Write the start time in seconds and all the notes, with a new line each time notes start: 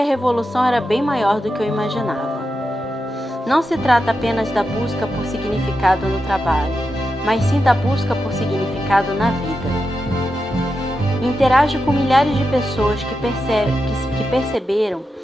0.14 G2 G3 B4 D5
0.29 D4
0.45 E4
0.59 D4 D5
0.75 D3
0.82 C5
0.90 G4
1.04 D3 B4
1.20 D4
1.26 B4
1.34 E4
1.48 B3 D4 D5
1.66 D3 D5
1.80 G4
1.93 C3 C4 C5 E5
2.10 E4
2.15 D5
2.24 F#4
2.37 E4 C5 E5
2.53 G3
2.61 D5
2.68 G4
2.83 G3 C5
2.99 E4
3.15 F#4
3.28 E4 C5 E5
3.46 G3
3.62 G4
3.75 G1 G2 B3 D4 G4 D5
3.92 D4
3.97 B3 G4 D5
4.07 B4
4.20 G1 G2 B3 G4 D5 G5
4.36 D5
4.43 B3 G4 D5
4.53 G4
4.66 G1 G2 D3 B3 G4 D5
4.83 D4
4.87 B3 G4 D5
4.98 B4
5.10 G1 G2 B3 G4 D5 G5
5.28 D5
5.32 B3 G4 D5
5.41 G4
5.55 C2 C3 C4 E4 G4 E5
5.72 E4
5.79 C4 G4 E5
5.88 C5
6.01 C2 C3 C4 G4 E5 G5
6.18 E5
6.24 C4 G4 E5
6.33 G4
6.47 C2 C3 G3 C4 G4 E5
6.64 E4
6.71 C4 G4 E5
6.79 C5
6.93 C2 C3 C4 G4 E5 G5
7.10 E5
7.16 C4 G4 E5
7.25 G4
7.38 G1 G2 B3 D4 G4 D5
7.54 D4
7.61 B3 G4 D5
7.69 B4
7.83 G1 G2 B3 G4 D5 G5
7.99 D5
8.08 B3 G4 D5
8.14 G4
8.29 G1 G2 D3 B3 G4 D5
8.45 D4
8.51 B3 G4 D5
8.60 B4
8.74 G1 G2 B3 G4 D5 G5
8.90 D5
8.97 B3 G4 D5
9.05 G4
9.18 F1 F2 A3 C4 A4 F5
9.36 F4
9.42 C4 A4 F5
9.50 C5
9.64 F1 F2 C4 A4 F5 A5
9.80 F5
9.87 C4 A4 F5
9.96 A4
10.08 F1 F2 C3 C4 A4 F5
10.25 F4
10.32 C4 A4 F5
10.40 C5
10.53 F1 F2 C4 A4 F5 A5
10.69 F5
10.76 C4 A4 F5
10.83 A4
10.98 G1 G2 B3 D4 G4 D5
11.13 D4
11.22 B3 G4 D5
11.29 B4
11.42 G1 G2 B3 G4 D5 G5
11.58 D5
11.64 B3 G4 D5
11.73 G4
11.87 G1 G2 D3 B3 G4 D5
12.02 D4
12.10 B3 G4 D5
12.17 B4
12.31 G1 G2 B3 G4 D5 G5
12.47 D5
12.55 B3 G4 D5
12.62 G4
12.77 C2 C3 C4 E4 G4 E5
12.92 E4
12.98 C4 G4 E5
13.06 C5
13.21 C2 C3 C4 G4 E5 G5
13.36 E5
13.43 C4 G4 E5
13.51 G4
13.66 C2 C3 G3 C4 G4 E5
13.81 E4
13.89 C4 G4 E5
13.96 C5
14.11 C2 C3 C4 G4 E5 G5
14.27 E5
14.34 C4 G4 E5
14.42 G4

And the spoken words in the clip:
a revolução era bem maior do que eu imaginava. Não se trata apenas da busca por significado no trabalho, mas sim da busca por significado na vida. Interajo com milhares de pessoas que, perce que, que perceberam,